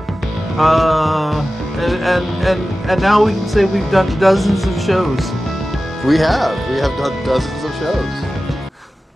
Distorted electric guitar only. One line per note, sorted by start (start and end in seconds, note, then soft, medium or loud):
0.22 0.49 A2 loud
0.22 0.50 E3 medium
0.22 0.50 A3 medium
0.51 0.78 A#2 medium
0.51 0.78 F3 medium
0.51 0.78 A#3 loud
1.33 1.60 A2 medium
1.33 1.60 E3 medium
1.33 1.60 A3 loud
1.60 1.87 D3 medium
1.60 1.88 A3 medium
1.60 1.88 D4 medium
1.87 2.14 A#2 medium
1.87 2.13 F3 medium
1.87 2.15 A#3 loud
2.14 2.42 F3 medium
2.14 2.42 C4 medium
2.14 2.43 F4 medium
2.42 2.70 A2 medium
2.42 2.70 E3 medium
2.42 2.70 A3 loud
2.71 2.93 A2 medium
2.71 2.93 E3 medium
2.98 3.24 C#3 medium
2.98 3.25 G#3 medium
2.98 3.25 C#4 loud
3.25 3.79 A2 medium
3.25 3.80 E3 medium
3.25 3.80 A3 loud
3.80 4.07 C#3 medium
3.80 4.07 G#3 medium
3.80 4.08 C#4 medium
4.08 4.30 A2 medium
4.08 4.30 E3 medium
4.34 4.89 A#2 medium
4.34 4.90 F3 medium
4.34 4.90 A#3 medium
4.90 5.17 A2 medium
4.90 5.18 E3 medium
4.90 5.18 A3 medium
5.18 5.45 A#2 medium
5.18 5.45 F3 loud
5.18 5.45 A#3 medium
5.46 5.73 D3 medium
5.46 5.73 A3 medium
5.46 5.74 D4 medium
5.73 7.11 E2 medium
6.01 6.83 A3 medium
6.28 7.11 B3 medium
6.55 7.65 E4 medium
6.84 7.38 A3 medium
7.12 7.95 B3 medium
7.39 7.94 A3 medium
7.66 7.94 E4 medium
7.94 8.69 C#3 medium
8.22 8.69 G#3 medium
8.50 8.69 C#4 medium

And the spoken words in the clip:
Uh, and, and and and now we can say we've done dozens of shows. We have we have done dozens of shows.